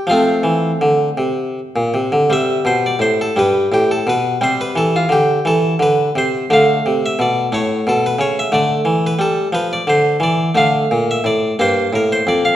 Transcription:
<<
  \new Staff \with { instrumentName = "Harpsichord" } { \time 6/8 \key f \major \tempo 4. = 58 <a c' f'>4. r4. | \key c \major e''8 c''16 d''16 c''16 a'16 b'8 g'16 a'16 b'8 | c''16 b'16 a'16 f'16 g'8 a'8 b'8 c''8 | f''8. e''16 d''8 cis''8 a'16 b'16 cis''16 e''16 |
d''8. b'16 a'8 b'16 d''16 c''8 d''8 | \key d \minor f''8. e''16 d''8 c''8 bes'16 c''16 d''16 f''16 | }
  \new Staff \with { instrumentName = "Harpsichord" } { \clef bass \time 6/8 \key f \major << { r2. | \key c \major g4. g4. | g2. | a4. a4. |
a2. | \key d \minor a4. bes4. | } \\ { f8 e8 d8 c8. bes,16 c16 d16 | c8 b,8 a,8 g,8 a,8 b,8 | c8 e8 d8 e8 d8 c8 | d8 c8 b,8 a,8 b,8 cis8 |
d8 e8 g8 f8 d8 e8 | d8 bes,8 a,8 g,8 a,8 f,8 | } >> }
>>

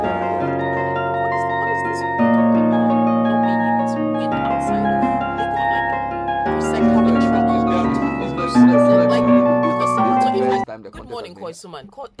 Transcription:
<<
  \new Staff \with { instrumentName = "Harp" } { \time 3/4 \key des \major \tempo 4 = 84 << { f'''4.~ f'''16 c'''8 r8. | r4. r16 bes''8 r8. | r4. r16 bes''8 r8. | r4. r16 ees'''8 r8 ees'''16 |
r4. r16 d'''8 r8 b''16 | } \\ { <f' f''>16 c''16 f'16 bes''16 c''16 f''16 bes''8 bes''16 c''16 f'16 bes''16 | ees''16 des''16 ees'16 aes''16 des''16 ees''16 aes''8 aes''16 des''16 ees'16 aes''16 | f''16 c''16 f'16 aes''16 c''16 f''16 aes''8 aes''16 c''16 f'16 aes''16 | ges''16 f''16 ges'16 des'''16 f''16 ges''16 des'''8 ces'''16 fes''16 ces''8 |
a''16 d''16 a'16 des'''16 d''16 a''16 des'''8 g''16 c''16 g'8 | } >> }
  \new Staff \with { instrumentName = "Harp" } { \clef bass \time 3/4 \key des \major ges,8 des2~ des8 | bes,8 f8 ees'2 | des,8 aes,8 c'2 | ees,8 bes,8 des'4 des,4 |
ces8 ges8 ces'4 a,4 | }
>>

